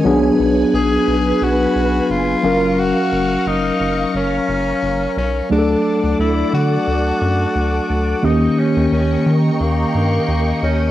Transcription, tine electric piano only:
0.04 2.39 F#3 medium
0.04 2.40 B3 medium
0.04 2.40 D4 medium
0.04 2.41 G#4 medium
2.43 5.12 F#3 medium
2.43 5.13 C#4 medium
2.43 5.13 A#4 medium
2.43 5.13 F5 medium
5.50 8.19 F#3 medium
5.50 8.19 A3 medium
5.50 8.20 D4 medium
5.50 5.59 G#4 medium
5.59 8.23 A4 medium
8.22 10.90 D#3 medium
8.22 10.90 A#3 medium
8.22 10.90 C#4 medium
8.22 10.90 G4 medium

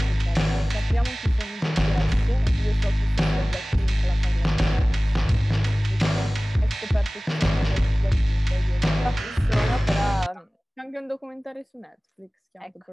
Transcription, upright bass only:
0.00 1.03 G#1 medium
1.77 2.08 G#1 medium
2.12 3.50 G#1 medium
3.73 4.56 G#1 medium
4.60 5.27 G#1 medium
5.29 6.68 G#1 medium
7.42 7.74 G#1 medium
7.78 9.15 G#1 medium
9.37 10.21 G#1 medium

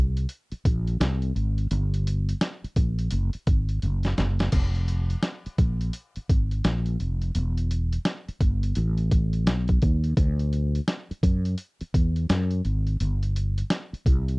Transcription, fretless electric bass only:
0.00 0.25 C2 medium
0.52 muted fretless electric bass stroke medium
0.65 0.96 A#1 medium
1.00 1.31 C2 loud
1.35 1.66 G#1 medium
1.71 2.32 G1 loud
2.64 muted fretless electric bass stroke medium
2.77 3.07 A#1 medium
3.12 3.31 F#1 loud
3.34 muted fretless electric bass stroke soft
3.47 3.78 G#1 medium
3.83 4.13 F#1 medium
4.18 4.48 F#1 medium
4.53 5.14 F1 medium
5.46 muted fretless electric bass stroke soft
5.59 5.89 A#1 medium
6.17 muted fretless electric bass stroke soft
6.30 6.60 G#1 medium
6.65 6.95 A#1 medium
7.00 7.31 F1 medium
7.35 7.96 E1 loud
8.28 muted fretless electric bass stroke soft
8.41 8.71 G1 medium
8.77 9.47 A1 loud
9.47 9.77 B1 medium
9.83 10.13 D#2 medium
10.17 10.79 D2 loud
11.11 muted fretless electric bass stroke medium
11.23 11.54 F#2 medium
11.81 muted fretless electric bass stroke soft
11.94 12.25 E2 medium
12.30 12.60 F#2 medium
12.65 12.95 G#1 medium
13.00 13.61 G1 medium
13.93 muted fretless electric bass stroke soft
14.06 14.37 C2 medium

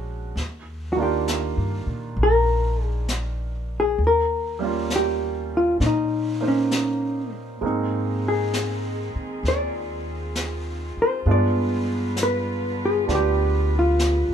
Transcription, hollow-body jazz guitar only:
0.93 1.00 F#4 soft
1.03 2.23 G4 medium
2.23 2.83 A#4 medium
2.83 3.07 G#4 medium
3.80 4.02 G#4 medium
4.07 4.95 A#4 medium
4.96 5.57 G4 medium
5.57 5.80 F4 medium
5.81 5.83 D4 soft
5.86 6.48 D#4 medium
6.48 7.33 C#4 soft
8.28 9.48 G#4 medium
9.48 10.34 D5 medium
11.02 11.29 C5 medium
11.31 12.23 D5 medium
12.23 12.84 B4 medium
12.85 13.12 G#4 medium
13.15 13.76 G4 medium
13.79 14.34 F4 medium

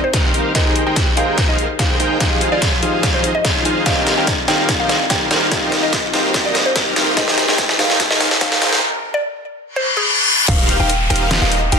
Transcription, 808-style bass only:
0.00 0.12 D#1 loud
0.14 0.32 D#2 medium
0.34 0.53 D#1 medium
0.86 1.15 D#1 medium
1.17 1.46 D#1 medium
1.79 1.98 D#2 medium
2.00 2.19 D#2 loud
2.52 2.81 F1 loud
3.14 3.43 F1 loud
3.65 3.84 F2 medium
6.96 7.15 D#2 loud
10.48 10.78 D#1 medium
10.80 11.08 D#1 loud
11.10 11.40 D#1 loud
11.42 11.70 D#1 loud
11.72 11.78 D#1 loud

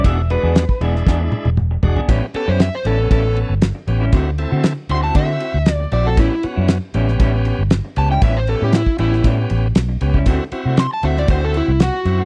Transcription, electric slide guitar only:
2.36 2.48 A4 medium
2.49 2.60 C5 medium
2.62 2.74 E5 medium
2.75 2.86 C5 medium
2.87 3.11 A4 medium
3.12 3.36 A4 loud
4.91 5.03 C6 loud
5.04 5.15 A5 medium
5.16 5.73 E5 loud
5.73 5.90 D5 loud
5.93 6.06 D5 medium
6.07 6.18 A4 medium
6.19 6.43 E4 medium
7.98 8.11 A5 loud
8.12 8.23 G5 medium
8.24 8.36 E5 medium
8.37 8.48 C5 medium
8.49 8.61 A4 medium
8.64 8.74 G4 medium
8.75 8.99 E4 medium
9.00 9.24 E4 medium
10.79 10.92 C6 loud
10.94 11.04 A5 medium
11.05 11.17 E5 medium
11.19 11.30 D5 medium
11.31 11.43 C5 medium
11.45 11.55 A4 medium
11.57 11.81 E4 medium
11.83 12.25 F#4 medium

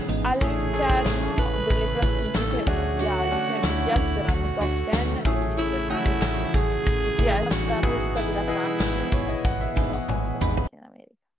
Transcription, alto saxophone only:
0.43 1.35 G#4 loud
1.39 2.38 B4 loud
2.36 2.68 A4 loud
2.68 3.02 G#4 medium
3.00 3.66 F#4 loud
3.65 4.31 E4 medium
4.30 4.61 F#4 medium
4.62 5.22 F#4 medium
5.58 5.88 E4 medium
5.90 6.50 E4 loud
6.55 7.54 G#4 loud
7.52 8.16 F#4 loud
8.17 10.06 E4 medium

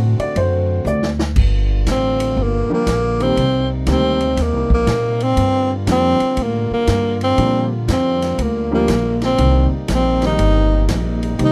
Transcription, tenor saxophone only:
1.91 2.44 C4 medium
2.43 2.73 A#3 medium
2.74 3.24 A#3 medium
3.23 3.71 C4 medium
3.92 4.44 C4 medium
4.42 4.73 A#3 medium
4.74 5.24 A#3 medium
5.23 5.72 C4 loud
5.92 6.44 C4 medium
6.43 6.73 A#3 medium
6.73 7.19 A#3 medium
7.24 7.69 C4 medium
7.93 8.45 C4 medium
8.43 8.74 A#3 medium
8.74 9.20 A#3 medium
9.25 9.70 C4 loud
9.95 10.23 C4 medium
10.27 10.87 D#4 medium
11.44 11.51 D#4 medium

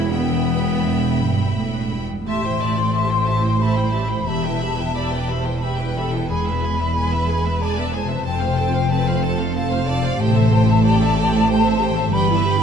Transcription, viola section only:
0.00 0.11 E4 medium
0.11 1.56 B3 medium
2.27 2.43 G4 soft
2.27 2.43 E5 soft
2.44 2.62 E4 soft
2.44 2.62 C5 soft
2.61 2.78 G4 soft
2.61 2.79 E5 soft
2.78 2.95 E4 soft
2.78 2.95 C5 soft
2.94 3.10 G4 soft
2.94 3.10 E5 soft
3.11 3.28 E4 soft
3.11 3.28 C5 soft
3.27 3.44 G4 soft
3.27 3.44 E5 soft
3.43 3.60 E4 soft
3.43 3.61 C5 soft
3.61 3.76 G4 soft
3.61 3.77 E5 soft
3.78 3.94 E4 soft
3.78 3.95 C5 soft
3.93 4.11 G4 soft
3.93 4.11 E5 soft
4.10 4.27 E4 soft
4.10 4.28 C5 soft
4.28 4.44 G4 soft
4.28 4.44 E5 soft
4.45 4.62 E4 soft
4.45 4.62 B4 soft
4.61 4.78 G4 soft
4.61 4.78 E5 soft
4.78 4.95 E4 soft
4.78 4.95 B4 soft
4.94 5.11 G4 soft
4.94 5.10 E5 soft
5.12 5.29 E4 soft
5.12 5.29 B4 soft
5.29 5.46 G4 soft
5.29 5.46 E5 soft
5.46 5.63 E4 soft
5.46 5.63 B4 soft
5.62 5.78 G4 soft
5.62 5.78 E5 soft
5.80 5.97 E4 soft
5.80 5.97 B4 soft
5.97 6.13 G4 soft
5.97 6.14 E5 soft
6.14 6.30 E4 soft
6.14 6.30 B4 soft
6.29 6.45 G#3 soft
6.29 6.45 G#4 soft
6.48 6.64 B3 soft
6.48 6.64 B4 soft
6.64 6.80 G#3 soft
6.64 6.80 G#4 soft
6.81 6.97 B3 soft
6.81 6.97 B4 soft
6.96 7.11 G#3 soft
6.96 7.11 G#4 soft
7.13 7.29 B3 soft
7.13 7.29 B4 soft
7.28 7.45 G#3 soft
7.28 7.44 G#4 soft
7.45 7.61 B3 soft
7.45 7.61 B4 soft
7.61 7.76 G#3 soft
7.61 7.76 G#4 soft
7.77 7.93 B3 soft
7.77 7.93 B4 soft
7.94 8.10 G#3 soft
7.94 8.10 G#4 soft
8.10 8.26 B3 soft
8.10 8.26 B4 soft
8.26 8.41 C4 soft
8.26 8.41 A4 soft
8.42 8.58 A3 soft
8.42 8.58 C5 soft
8.57 8.74 C4 soft
8.57 8.74 A4 soft
8.73 8.90 A3 soft
8.73 8.90 C5 soft
8.89 9.05 C4 soft
8.89 9.05 A4 soft
9.06 9.23 A3 soft
9.06 9.23 C5 soft
9.22 9.39 C4 soft
9.22 9.39 A4 soft
9.39 9.55 A3 soft
9.39 9.55 C5 soft
9.55 9.71 C4 soft
9.55 9.71 A4 soft
9.71 9.88 A3 soft
9.71 9.88 C5 soft
9.86 10.03 C4 soft
9.86 10.03 A4 soft
10.03 10.17 A3 soft
10.03 10.20 C5 soft
10.18 10.34 A3 medium
10.18 10.34 G4 medium
10.34 10.52 C4 soft
10.34 10.52 A4 soft
10.51 10.68 A3 soft
10.51 10.68 G4 soft
10.67 10.84 C4 soft
10.67 10.84 A4 soft
10.84 10.99 A3 soft
10.84 10.99 G4 soft
10.99 11.16 C4 soft
10.99 11.16 A4 soft
11.15 11.32 A3 soft
11.15 11.32 G4 soft
11.32 11.48 C4 soft
11.32 11.48 A4 soft
11.47 11.62 A3 medium
11.47 11.62 G4 medium
11.62 11.80 C4 soft
11.62 11.79 A4 soft
11.79 11.96 A3 soft
11.79 11.96 G4 medium
11.95 12.12 C4 soft
11.95 12.12 A4 soft
12.11 12.27 G3 medium
12.11 12.27 G4 medium
12.28 12.45 B3 soft
12.28 12.45 E4 medium
12.43 12.61 G3 medium
12.43 12.61 G4 medium

